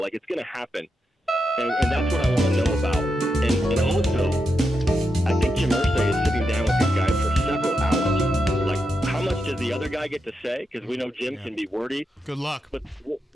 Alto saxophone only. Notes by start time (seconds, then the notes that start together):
1.29 E5
1.70 F#5
1.96 D5
2.39 D5
2.52 B4
2.94 A4
3.49 A#4
3.77 C5
5.72 F5
6.13 F#5
6.41 D5
6.69 F#5
6.83 E5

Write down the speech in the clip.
Like, it's going to happen, and and that's what I want to know about. And and also, I think Jim Irsay is sitting down with these guys for several hours. Like, how much does the other guy get to say? Because we know Jim can be wordy. Good luck. But w-